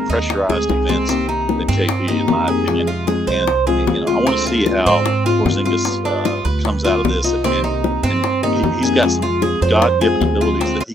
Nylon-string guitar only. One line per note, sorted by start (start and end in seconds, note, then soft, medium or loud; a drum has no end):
0.00 0.28 D#3 soft
0.00 0.29 G#3 soft
0.00 0.29 C4 medium
0.00 0.29 G#4 soft
0.29 muted nylon-string guitar stroke medium
0.49 0.68 G#3 medium
0.49 0.69 C4 medium
0.49 0.68 G#4 medium
0.69 0.88 D#3 medium
0.69 0.89 G#3 soft
0.69 0.89 C4 soft
0.69 0.88 G#4 medium
0.89 1.09 G#3 medium
0.89 1.09 C4 medium
0.89 1.08 G#4 medium
1.09 1.48 C3 medium
1.09 1.48 D#3 medium
1.09 1.48 A#3 medium
1.09 1.49 C4 medium
1.09 1.49 G4 medium
1.49 1.88 D#3 medium
1.49 1.88 A#3 medium
1.49 1.88 C4 medium
1.49 1.88 G4 medium
1.89 muted nylon-string guitar stroke medium
2.08 2.27 D#3 medium
2.08 2.28 A#3 medium
2.08 2.28 C4 medium
2.08 2.27 G4 medium
2.28 2.47 D#3 medium
2.28 2.48 A#3 medium
2.28 2.47 C4 medium
2.28 2.47 G4 medium
2.48 2.67 D#3 medium
2.48 2.68 A#3 medium
2.48 2.67 C4 medium
2.48 2.67 G4 medium
2.67 3.06 C3 medium
2.67 3.06 F3 medium
2.67 3.06 G#3 medium
2.67 3.07 C4 medium
2.67 3.07 F4 medium
3.07 3.46 F3 medium
3.07 3.46 G#3 medium
3.07 3.46 C4 medium
3.07 3.46 F4 medium
3.47 muted nylon-string guitar stroke medium
3.67 3.85 F3 medium
3.67 3.86 G#3 medium
3.67 3.86 C4 medium
3.67 3.86 F4 medium
3.86 4.06 F3 medium
3.86 4.06 G#3 medium
3.86 4.06 C4 medium
3.86 4.06 F4 medium
4.07 4.26 F3 medium
4.07 4.26 G#3 medium
4.07 4.26 C4 medium
4.07 4.26 F4 medium
4.26 4.65 D3 medium
4.26 4.66 G#3 medium
4.26 4.66 C4 medium
4.26 4.66 F4 medium
4.66 5.05 D3 soft
4.66 5.06 G#3 medium
4.66 5.06 C4 medium
4.66 5.06 F4 medium
5.06 muted nylon-string guitar stroke medium
5.26 5.46 G#3 medium
5.26 5.46 C4 medium
5.26 5.45 F4 medium
5.46 5.65 D3 soft
5.46 5.65 G#3 medium
5.46 5.66 C4 medium
5.46 5.64 F4 medium
5.66 5.85 G#3 medium
5.66 5.85 C4 medium
5.66 5.85 F4 medium
5.85 6.24 G3 medium
5.85 6.25 B3 medium
5.85 6.25 F4 medium
6.25 6.64 G3 soft
6.25 6.64 B3 soft
6.25 6.65 F4 medium
6.65 muted nylon-string guitar stroke medium
6.85 7.04 B3 medium
6.85 7.04 F4 medium
7.04 7.23 G3 soft
7.04 7.24 B3 medium
7.04 7.23 F4 medium
7.24 7.44 B3 medium
7.24 7.43 F4 medium
7.44 7.83 C3 medium
7.44 7.82 D#3 medium
7.44 7.83 A#3 medium
7.44 7.83 C4 medium
7.44 7.84 G4 medium
7.83 8.22 D#3 medium
7.83 8.22 A#3 soft
7.83 8.22 C4 medium
7.83 8.22 G4 medium
8.23 muted nylon-string guitar stroke medium
8.43 8.61 D#3 medium
8.43 8.62 A#3 medium
8.43 8.62 C4 medium
8.43 8.62 G4 medium
8.62 8.82 D#3 medium
8.62 8.82 A#3 medium
8.62 8.82 C4 medium
8.62 8.81 G4 medium
8.82 9.02 D#3 medium
8.82 9.02 A#3 medium
8.82 9.02 C4 medium
8.82 9.01 G4 medium
9.02 9.41 C3 medium
9.02 9.41 F3 medium
9.02 9.42 G#3 medium
9.02 9.42 C4 medium
9.02 9.42 F4 medium
9.42 9.81 F3 soft
9.42 9.81 G#3 soft
9.42 9.81 C4 medium
9.42 9.81 F4 medium
9.82 muted nylon-string guitar stroke medium
10.01 10.20 F3 medium
10.01 10.20 G#3 medium
10.01 10.21 C4 medium
10.01 10.20 F4 medium
10.21 10.40 F3 medium
10.21 10.40 G#3 medium
10.21 10.40 C4 medium
10.21 10.40 F4 medium
10.41 10.61 F3 medium
10.41 10.60 G#3 medium
10.41 10.60 C4 medium
10.41 10.60 F4 medium
10.61 10.84 D3 medium
10.61 10.84 G#3 medium
10.61 10.84 C4 medium
10.61 10.84 F4 medium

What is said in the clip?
pressurized events than KP in my opinion. And you know I want to see how Porzingis uh, comes out of this and and and he, he's got some God given abilities that he